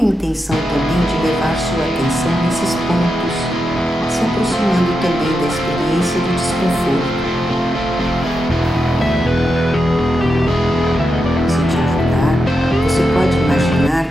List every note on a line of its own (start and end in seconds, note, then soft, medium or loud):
0.52 1.28 E2 medium
0.52 1.02 B2 medium
0.52 0.79 E3 medium
0.52 0.77 G#3 medium
0.52 0.77 B3 medium
0.52 0.76 E4 medium
0.76 1.00 E3 soft
0.76 1.01 G#3 medium
0.76 1.02 B3 medium
0.76 1.03 E4 medium
1.01 1.27 E3 medium
1.01 1.26 G#3 medium
1.01 1.26 B3 medium
1.01 1.25 E4 medium
1.26 1.77 E2 medium
1.26 1.77 B2 medium
1.26 1.51 E3 medium
1.26 1.51 G#3 medium
1.26 1.52 B3 medium
1.26 1.53 E4 medium
1.52 1.78 E3 medium
1.52 1.78 G#3 medium
1.52 1.77 B3 medium
1.52 1.76 E4 medium
1.77 2.02 E3 soft
1.77 2.02 G#3 medium
1.77 2.02 B3 medium
1.77 2.03 E4 medium
2.02 2.50 E2 medium
2.02 2.51 B2 medium
2.02 2.28 E3 medium
2.02 2.27 G#3 medium
2.02 2.26 B3 medium
2.02 2.25 E4 medium
2.27 2.51 E3 medium
2.27 2.52 G#3 soft
2.27 2.52 B3 medium
2.27 2.53 E4 medium
2.51 3.01 E2 medium
2.51 3.02 B2 medium
2.51 2.78 E3 medium
2.51 2.77 G#3 medium
2.51 2.76 B3 medium
2.51 2.75 E4 medium
2.76 3.00 E3 soft
2.76 3.01 G#3 soft
2.76 3.02 B3 medium
2.76 3.03 E4 medium
3.01 3.28 E3 medium
3.01 3.27 G#3 medium
3.01 3.27 B3 medium
3.01 3.26 E4 medium
3.27 3.78 E2 medium
3.27 3.78 B2 medium
3.27 3.51 E3 medium
3.27 3.51 G#3 medium
3.27 3.52 B3 medium
3.27 3.53 E4 medium
3.52 3.78 E3 medium
3.52 3.77 G#3 medium
3.52 3.76 B3 medium
3.52 3.75 E4 medium
3.76 4.01 E3 soft
3.76 4.01 G#3 medium
3.76 4.01 B3 medium
3.76 4.02 E4 medium
4.00 4.49 E2 medium
4.00 4.50 B2 medium
4.00 4.28 E3 medium
4.00 4.27 G#3 medium
4.00 4.26 B3 medium
4.00 4.25 E4 medium
4.26 4.51 E3 soft
4.26 4.51 G#3 medium
4.26 4.50 B3 medium
4.26 4.50 E4 medium
4.50 5.27 F2 medium
4.50 5.01 C3 medium
4.50 4.78 F3 medium
4.50 4.77 A3 medium
4.50 4.77 C4 medium
4.50 4.75 F4 medium
4.76 5.00 F3 soft
4.76 5.01 A3 medium
4.76 5.02 C4 medium
4.76 5.03 F4 medium
5.00 5.25 F3 medium
5.00 5.24 A3 medium
5.00 5.24 C4 medium
5.00 5.23 F4 medium
5.24 5.76 F2 medium
5.24 5.76 C3 medium
5.24 5.49 F3 medium
5.24 5.50 A3 medium
5.24 5.51 C4 medium
5.24 5.51 F4 medium
5.50 5.78 F3 medium
5.50 5.77 A3 medium
5.50 5.77 C4 medium
5.50 5.76 F4 medium
5.77 6.00 F3 medium
5.77 6.01 A3 medium
5.77 6.02 C4 medium
5.77 6.02 F4 medium
6.01 6.49 F2 medium
6.01 6.50 C3 medium
6.01 6.27 F3 medium
6.01 6.27 A3 medium
6.01 6.26 C4 medium
6.01 6.25 F4 medium
6.26 6.50 F3 medium
6.26 6.50 A3 medium
6.26 6.51 C4 medium
6.26 6.52 F4 medium
6.50 7.00 F2 medium
6.50 7.01 C3 medium
6.50 6.76 F3 medium
6.50 6.76 A3 medium
6.50 6.75 C4 medium
6.50 6.73 F4 medium
6.74 6.98 F3 medium
6.74 6.99 A3 medium
6.74 7.00 C4 medium
6.74 7.01 F4 medium
6.99 7.24 F3 medium
6.99 7.24 A3 medium
6.99 7.23 C4 medium
6.99 7.23 F4 medium
7.24 7.76 F2 medium
7.24 7.75 C3 medium
7.24 7.47 F3 medium
7.24 7.48 A3 medium
7.24 7.49 C4 medium
7.24 7.50 F4 medium
7.48 7.75 F3 medium
7.48 7.74 A3 medium
7.48 7.74 C4 medium
7.48 7.73 F4 medium
7.74 7.99 F3 medium
7.74 7.99 A3 medium
7.74 8.00 C4 medium
7.74 8.00 F4 medium
7.98 8.22 F2 medium
7.98 8.23 C3 medium
7.98 8.23 F3 medium
7.98 8.23 A3 medium
7.98 8.24 C4 medium
7.98 8.23 F4 medium
8.23 8.48 E2 medium
8.23 8.49 B2 medium
8.23 8.48 E3 medium
8.23 8.48 G#3 medium
8.23 8.48 B3 medium
8.23 8.47 E4 medium
8.49 8.70 E1 medium
8.49 10.46 E2 medium
8.49 10.47 B2 medium
8.49 10.48 E3 medium
8.49 10.48 G#3 medium
8.49 10.48 B3 medium
8.49 10.48 E4 medium
8.75 8.95 E1 medium
8.99 9.20 D2 medium
8.99 9.26 E5 loud
9.24 9.45 E1 medium
9.24 9.76 B4 medium
9.49 9.70 E2 medium
9.74 9.94 E2 medium
9.74 9.98 G#4 medium
9.99 10.19 E1 medium
9.99 10.21 G#4 medium
10.22 10.44 E1 medium
10.22 10.48 G4 medium
10.47 10.69 E1 medium
10.47 12.45 E2 medium
10.47 12.45 B2 medium
10.47 12.46 E3 medium
10.47 12.46 G#3 medium
10.47 12.46 B3 medium
10.47 12.47 E4 medium
10.47 10.94 G#4 medium
10.74 10.94 E1 medium
10.98 11.19 D2 medium
10.98 11.11 E5 medium
11.13 11.24 D#5 medium
11.24 11.44 E1 medium
11.24 11.36 D5 medium
11.37 11.48 E4 medium
11.48 11.69 E2 medium
11.48 11.61 D5 medium
11.63 11.74 E4 medium
11.73 11.94 E2 medium
11.73 11.98 D4 medium
11.98 12.18 E1 medium
11.98 12.34 E4 loud
12.23 12.43 E1 medium
12.46 12.67 F1 medium
12.46 13.88 F2 medium
12.46 13.88 C3 medium
12.46 13.88 F3 medium
12.46 13.88 A3 medium
12.46 13.88 C4 medium
12.46 13.88 F4 medium
12.46 12.72 C5 medium
12.72 12.93 F1 medium
12.72 13.23 A4 medium
12.96 13.17 D2 medium
13.22 13.42 F1 medium
13.22 13.48 A4 medium
13.48 13.68 F2 medium
13.48 13.72 C5 medium
13.72 13.88 F2 medium
13.72 13.88 C5 medium